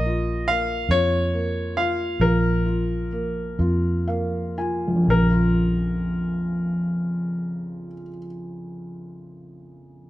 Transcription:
0.00 0.85 A#1 loud
0.00 0.47 A#3 medium
0.00 0.50 D#5 loud
0.06 0.89 F4 medium
0.48 1.31 A#3 medium
0.48 0.91 F5 loud
0.89 2.15 F2 medium
0.89 1.75 F4 medium
0.89 1.79 C#5 loud
1.33 3.07 A#3 medium
1.77 2.65 F4 medium
1.77 2.22 F5 medium
2.20 3.54 A#1 loud
2.20 5.05 F3 medium
2.20 4.53 A#4 medium
2.66 3.57 F4 soft
3.12 4.06 A#3 medium
3.59 5.05 F2 medium
3.59 4.56 F4 medium
4.07 5.06 A#3 medium
4.07 4.54 F5 medium
4.58 5.07 F4 medium
4.58 5.05 G#5 medium
4.88 7.85 A#1 medium
4.96 7.93 F2 soft
5.04 8.05 A#1 medium
5.04 8.01 C#3 soft
5.10 8.10 F3 medium
5.10 8.07 A#4 medium
5.21 8.18 A#3 soft
5.30 8.27 F4 medium

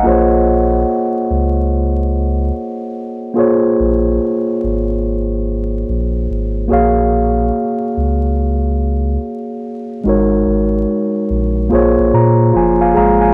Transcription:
0.00 3.33 A#3 medium
0.00 0.30 D#5 medium
0.00 0.29 F#5 medium
0.04 0.84 A#1 loud
0.04 3.34 F4 medium
0.04 3.34 G#4 medium
0.04 3.35 C5 medium
0.08 3.36 C#5 medium
1.30 2.51 C#2 medium
3.34 6.65 A#3 medium
3.34 6.66 F4 medium
3.34 6.67 G#4 medium
3.38 6.67 C5 medium
3.38 6.68 C#5 medium
3.80 4.19 A#1 medium
4.63 5.84 G#1 medium
5.89 6.27 A#1 medium
6.30 6.69 G#1 medium
6.68 7.51 A#1 loud
6.68 9.99 A#3 medium
6.68 10.00 F#4 medium
6.68 10.00 G#4 medium
6.68 10.01 C#5 medium
6.73 10.02 F5 medium
7.97 9.17 C#2 medium
10.04 10.44 G#1 loud
10.04 11.68 G#3 medium
10.04 11.68 D#4 medium
10.04 11.69 F#4 medium
10.08 11.70 A#4 medium
10.08 11.70 C#5 medium
10.47 10.86 G#1 medium
11.30 11.69 A#1 loud
11.69 11.96 A#1 medium
11.69 13.33 A#3 medium
11.69 12.52 F4 medium
11.69 12.93 G#4 medium
11.69 13.33 C5 medium
11.74 13.33 C#5 medium
11.98 12.12 A#1 medium
12.13 12.52 A#2 loud
12.13 12.52 A#5 medium
12.54 12.94 F#1 medium
12.54 12.94 F3 medium
12.54 12.97 F4 medium
12.54 12.80 G#5 medium
12.81 12.96 F5 medium
12.81 12.96 G#5 medium
12.94 13.33 G#1 medium
12.94 13.33 G#3 medium
12.94 13.33 G#4 medium
12.94 13.21 F5 medium
12.94 13.22 A#5 medium
13.21 13.33 F5 medium
13.21 13.33 G#5 medium

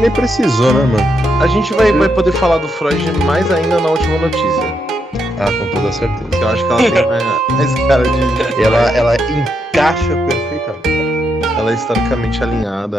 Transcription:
0.00 0.31 G#1 medium
0.00 0.12 G#3 medium
0.00 0.15 G#4 medium
0.13 0.58 F4 soft
0.13 0.43 G4 medium
0.13 0.58 G#4 soft
0.13 0.58 D#5 soft
0.43 0.61 F4 medium
0.62 0.70 F4 medium
0.67 0.88 C2 medium
0.67 1.22 G#3 medium
0.67 0.98 D#4 medium
0.97 1.51 C2 loud
0.97 1.17 G4 medium
1.18 1.24 G4 medium
1.22 1.67 F4 soft
1.22 1.63 F4 medium
1.22 1.68 G#4 soft
1.22 1.68 D#5 medium
1.72 1.78 C#5 medium
1.79 2.51 A#1 medium
1.79 2.32 A#3 medium
1.79 2.30 C5 medium
2.33 2.79 G#4 medium
2.33 2.79 A#4 soft
2.33 2.87 A#4 medium
2.33 2.79 C#5 medium
2.90 3.08 F2 medium
2.90 3.44 F3 medium
2.90 2.97 G#4 medium
3.00 3.05 G#4 medium
3.06 3.12 G#4 medium
3.14 3.72 F2 loud
3.14 3.20 G#4 medium
3.21 3.27 G#4 medium
3.30 3.34 G#4 medium
3.35 3.41 G#4 medium
3.42 3.48 G#4 medium
3.42 3.90 G#4 medium
3.42 3.90 A#4 soft
3.42 3.90 C#5 medium
3.50 3.55 G#4 medium
3.56 3.62 G#4 medium
3.63 3.69 G#4 medium
3.71 3.77 G#4 medium
3.78 3.84 G#4 medium
3.87 3.92 G#4 medium
3.96 4.02 G#4 medium
4.00 4.74 D#2 loud
4.00 4.55 D#3 medium
4.00 4.31 F#4 medium
4.33 4.60 C5 medium
4.57 5.03 C#4 soft
4.57 5.03 D#4 soft
4.57 5.03 F#4 medium
4.61 4.68 A#4 medium
4.89 4.96 G#4 medium
5.13 5.33 A#1 medium
5.13 5.71 A#3 medium
5.19 5.26 F#4 medium
5.43 5.62 A#1 medium
5.43 5.75 A#4 medium
5.72 5.86 C2 medium
5.72 6.20 C#4 soft
5.72 6.20 D#4 soft
5.72 6.20 F#4 soft
5.72 6.15 G#4 medium
5.87 6.01 A#1 medium
6.02 6.15 G#1 medium
6.18 6.31 F#1 medium
6.31 7.07 F2 medium
6.31 6.89 F3 medium
6.31 6.77 C5 medium
6.78 7.19 C#5 medium
6.90 7.36 D#4 soft
6.90 7.36 F4 soft
6.90 7.37 G#4 soft
7.20 7.48 C5 medium
7.48 7.67 C2 medium
7.48 8.04 C3 medium
7.48 7.76 C5 medium
7.76 8.32 C2 medium
7.76 8.04 C#5 medium
8.04 8.51 D#4 soft
8.04 8.51 F4 soft
8.04 8.51 G#4 soft
8.04 8.12 C5 medium
8.13 8.21 C5 medium
8.22 8.27 C5 medium
8.29 8.35 C5 medium
8.36 8.42 C5 medium
8.43 8.50 C5 medium
8.51 8.58 C5 medium
8.62 9.34 A#1 medium
8.62 9.17 A#3 medium
8.62 9.20 A#4 medium
9.19 9.46 G#4 medium
9.19 9.63 G#4 soft
9.19 9.63 A#4 soft
9.19 9.63 D5 soft
9.46 9.72 G4 medium
9.74 9.91 F2 medium
9.74 10.27 F3 medium
9.74 10.30 F4 medium
10.01 10.55 F2 medium
10.29 10.73 G#4 soft
10.29 10.73 A#4 soft
10.29 10.74 D5 soft
10.29 10.68 D5 loud
10.84 11.57 D#2 loud
10.84 11.38 D#3 medium
10.84 11.42 A#4 medium
11.41 11.84 C#4 soft
11.41 11.85 D#4 soft
11.41 11.95 G#4 medium
11.41 11.85 G5 soft
11.95 12.14 A#1 medium
11.95 12.50 A#3 medium
11.95 12.63 G4 medium
12.23 12.63 A#1 medium
12.51 12.63 C#4 soft
12.51 12.63 D#4 soft
12.51 12.63 G4 medium

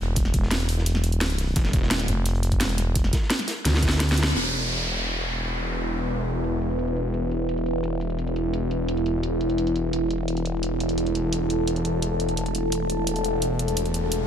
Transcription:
0.00 0.32 E1 loud
0.16 kick loud
0.16 closed hi-hat medium
0.25 snare soft
0.34 1.55 E1 loud
0.34 kick loud
0.34 closed hi-hat medium
0.42 snare soft
0.51 snare loud
0.51 closed hi-hat medium
0.60 closed hi-hat soft
0.69 closed hi-hat medium
0.69 open hi-hat medium
0.78 snare medium
0.86 closed hi-hat medium
0.95 snare medium
1.04 closed hi-hat medium
1.12 closed hi-hat soft
1.21 snare loud
1.21 closed hi-hat medium
1.30 closed hi-hat soft
1.38 snare soft
1.38 closed hi-hat medium
1.38 open hi-hat medium
1.56 2.07 E1 loud
1.56 kick loud
1.56 closed hi-hat loud
1.56 closed hi-hat medium
1.65 snare soft
1.73 kick loud
1.73 closed hi-hat medium
1.82 snare soft
1.90 snare loud
1.90 closed hi-hat loud
1.90 closed hi-hat medium
1.99 snare medium
1.99 closed hi-hat soft
2.08 2.59 F1 loud
2.08 closed hi-hat medium
2.26 closed hi-hat loud
2.26 closed hi-hat medium
2.35 closed hi-hat soft
2.43 closed hi-hat medium
2.51 kick medium
2.51 closed hi-hat soft
2.60 3.12 E1 loud
2.60 snare loud
2.60 closed hi-hat loud
2.69 closed hi-hat soft
2.78 snare soft
2.78 closed hi-hat medium
2.95 kick loud
2.95 closed hi-hat loud
2.95 closed hi-hat medium
3.04 snare soft
3.13 kick loud
3.13 snare loud
3.13 closed hi-hat medium
3.22 snare soft
3.30 snare loud
3.30 closed hi-hat loud
3.30 closed hi-hat medium
3.39 snare medium
3.39 closed hi-hat soft
3.48 snare loud
3.48 closed hi-hat medium
3.48 open hi-hat medium
3.56 closed hi-hat soft
3.65 4.34 D2 loud
3.65 snare medium
3.65 closed hi-hat loud
3.65 closed hi-hat medium
3.74 snare loud
3.74 closed hi-hat medium
3.77 snare medium
3.82 kick medium
3.82 snare medium
3.82 closed hi-hat medium
3.87 snare medium
3.87 closed hi-hat medium
3.91 snare loud
3.91 closed hi-hat soft
3.91 closed hi-hat medium
3.96 snare medium
3.96 closed hi-hat medium
4.00 snare medium
4.00 snare loud
4.00 closed hi-hat loud
4.00 closed hi-hat medium
4.09 snare loud
4.09 closed hi-hat soft
4.17 snare loud
4.17 closed hi-hat medium
4.23 snare loud
4.23 closed hi-hat medium
4.26 snare loud
4.35 9.91 E1 medium
4.35 14.27 E4 medium
4.35 9.89 B4 medium
4.35 9.91 E5 medium
4.35 downlifter medium
6.09 closed hi-hat medium
6.18 closed hi-hat soft
6.27 closed hi-hat medium
6.44 closed hi-hat medium
6.62 closed hi-hat medium
6.70 closed hi-hat soft
6.79 closed hi-hat medium
6.88 closed hi-hat soft
6.97 closed hi-hat medium
7.14 closed hi-hat medium
7.31 closed hi-hat medium
7.49 closed hi-hat medium
7.58 closed hi-hat soft
7.66 closed hi-hat medium
7.84 closed hi-hat medium
8.01 closed hi-hat medium
8.10 closed hi-hat soft
8.19 closed hi-hat medium
8.27 closed hi-hat soft
8.36 closed hi-hat medium
8.54 closed hi-hat medium
8.71 closed hi-hat medium
8.88 closed hi-hat medium
8.97 closed hi-hat soft
9.06 closed hi-hat medium
9.23 closed hi-hat medium
9.41 closed hi-hat medium
9.50 closed hi-hat soft
9.58 closed hi-hat medium
9.67 closed hi-hat soft
9.76 closed hi-hat medium
9.93 14.27 E1 medium
9.93 14.27 A4 medium
9.93 14.27 A5 medium
9.93 closed hi-hat medium
10.11 closed hi-hat medium
10.28 closed hi-hat medium
10.37 closed hi-hat soft
10.46 closed hi-hat medium
10.63 closed hi-hat medium
10.80 closed hi-hat medium
10.89 closed hi-hat soft
10.98 closed hi-hat medium
11.06 closed hi-hat soft
11.15 closed hi-hat medium
11.33 closed hi-hat medium
11.50 closed hi-hat medium
11.67 closed hi-hat medium
11.76 closed hi-hat soft
11.85 closed hi-hat medium
12.02 closed hi-hat medium
12.20 closed hi-hat medium
12.29 closed hi-hat soft
12.37 closed hi-hat medium
12.46 closed hi-hat soft
12.55 closed hi-hat medium
12.72 closed hi-hat medium
12.72 riser medium
12.90 closed hi-hat medium
13.07 closed hi-hat medium
13.16 closed hi-hat soft
13.24 closed hi-hat medium
13.42 closed hi-hat medium
13.59 closed hi-hat medium
13.68 closed hi-hat soft
13.77 closed hi-hat medium
13.86 closed hi-hat soft
13.94 closed hi-hat medium
14.12 closed hi-hat medium

